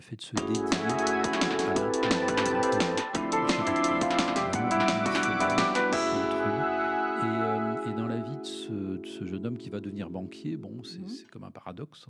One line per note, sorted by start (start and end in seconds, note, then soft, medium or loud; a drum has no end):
0.36 0.46 F#1 medium
0.36 0.87 A3 medium
0.36 1.75 A3 medium
0.36 0.87 C#4 medium
0.36 0.88 E4 medium
0.36 1.75 F#4 medium
0.36 0.88 F#4 medium
0.36 0.88 G#4 loud
0.36 1.75 E5 medium
0.36 1.75 G#5 medium
0.36 kick loud
0.36 closed hi-hat loud
0.55 closed hi-hat medium
0.72 snare loud
0.72 closed hi-hat medium
0.89 1.26 F#1 loud
0.89 1.22 A3 medium
0.89 1.22 C#4 medium
0.89 1.22 E4 medium
0.89 1.22 F#4 medium
0.89 1.23 G#4 medium
0.89 kick medium
0.89 closed hi-hat medium
0.99 closed hi-hat soft
1.07 closed hi-hat loud
1.23 1.75 F#2 medium
1.23 1.31 A3 medium
1.23 1.31 C#4 medium
1.23 1.32 E4 medium
1.23 1.32 F#4 medium
1.23 1.32 A4 medium
1.23 kick loud
1.23 closed hi-hat medium
1.33 snare soft
1.33 closed hi-hat soft
1.41 snare loud
1.41 closed hi-hat medium
1.51 snare soft
1.59 snare soft
1.59 closed hi-hat medium
1.75 2.26 C4 loud
1.75 2.96 C4 medium
1.75 2.26 E4 medium
1.75 2.96 G4 medium
1.75 2.26 G4 medium
1.75 2.27 A4 medium
1.75 2.96 B4 medium
1.75 2.27 B4 loud
1.75 2.96 A5 medium
1.75 kick loud
1.75 closed hi-hat medium
1.94 closed hi-hat medium
2.03 snare soft
2.11 snare loud
2.11 closed hi-hat medium
2.27 2.44 A1 loud
2.27 2.60 C4 medium
2.27 2.61 E4 medium
2.27 2.61 G4 medium
2.27 2.61 A4 medium
2.27 2.61 B4 medium
2.27 kick loud
2.27 closed hi-hat medium
2.37 snare medium
2.37 closed hi-hat soft
2.46 2.54 E1 medium
2.46 closed hi-hat loud
2.62 2.70 C4 medium
2.62 2.70 E4 medium
2.62 2.70 G4 medium
2.62 2.70 A4 medium
2.62 2.71 C5 loud
2.62 closed hi-hat medium
2.72 closed hi-hat soft
2.80 snare loud
2.80 closed hi-hat medium
2.97 4.35 F3 medium
2.97 4.35 D5 medium
2.97 4.35 E5 medium
2.97 4.35 C6 medium
2.97 snare soft
2.97 closed hi-hat medium
3.13 3.23 D2 loud
3.13 3.64 F3 medium
3.13 3.65 A3 medium
3.13 3.65 C4 medium
3.13 3.66 D4 medium
3.13 3.66 E4 loud
3.13 kick loud
3.13 closed hi-hat medium
3.32 3.42 A4 medium
3.32 closed hi-hat medium
3.49 snare loud
3.49 closed hi-hat medium
3.66 4.01 D2 loud
3.66 3.99 F3 medium
3.66 4.00 A3 medium
3.66 4.00 C4 medium
3.66 4.00 D4 medium
3.66 3.77 E4 medium
3.66 4.00 E4 medium
3.66 kick medium
3.66 closed hi-hat medium
3.76 closed hi-hat soft
3.84 closed hi-hat medium
4.01 4.35 A1 medium
4.01 4.09 F3 medium
4.01 4.09 A3 medium
4.01 4.09 C4 medium
4.01 4.09 D4 medium
4.01 4.11 F4 medium
4.01 4.09 F4 medium
4.01 kick loud
4.01 closed hi-hat medium
4.11 snare soft
4.11 closed hi-hat soft
4.19 snare loud
4.19 closed hi-hat medium
4.28 snare soft
4.36 4.70 E1 medium
4.36 5.91 G3 medium
4.36 4.46 G4 medium
4.36 5.91 E5 medium
4.36 5.91 F#5 medium
4.36 5.91 D6 medium
4.36 snare soft
4.36 closed hi-hat medium
4.52 5.03 G3 medium
4.52 5.03 B3 medium
4.52 5.04 D4 medium
4.52 5.04 E4 medium
4.52 5.05 F#5 loud
4.52 kick loud
4.52 closed hi-hat medium
4.71 4.81 E4 medium
4.71 closed hi-hat medium
4.80 snare soft
4.88 snare loud
4.88 closed hi-hat medium
5.05 5.22 E1 medium
5.05 5.38 G3 medium
5.05 5.38 B3 medium
5.05 5.39 D4 medium
5.05 5.39 E4 medium
5.05 5.15 F#4 medium
5.05 5.39 F#4 medium
5.05 kick loud
5.05 closed hi-hat medium
5.15 snare medium
5.15 closed hi-hat soft
5.23 5.31 B1 loud
5.23 closed hi-hat medium
5.40 5.47 G3 medium
5.40 5.48 B3 medium
5.40 5.48 D4 medium
5.40 5.57 E4 medium
5.40 5.48 E4 medium
5.40 5.48 G4 medium
5.40 closed hi-hat medium
5.50 closed hi-hat soft
5.58 5.74 G4 medium
5.58 snare loud
5.58 closed hi-hat medium
5.75 5.85 B4 loud
5.75 snare soft
5.75 closed hi-hat medium
5.90 6.93 F#1 medium
5.90 9.41 A3 medium
5.90 9.42 C#4 medium
5.90 6.09 E4 loud
5.90 9.43 E4 medium
5.90 9.44 F#4 medium
5.90 9.43 G#4 medium
5.90 9.43 E5 medium
5.90 9.43 F#5 medium
5.90 kick loud
5.90 crash medium
5.95 9.46 G#4 medium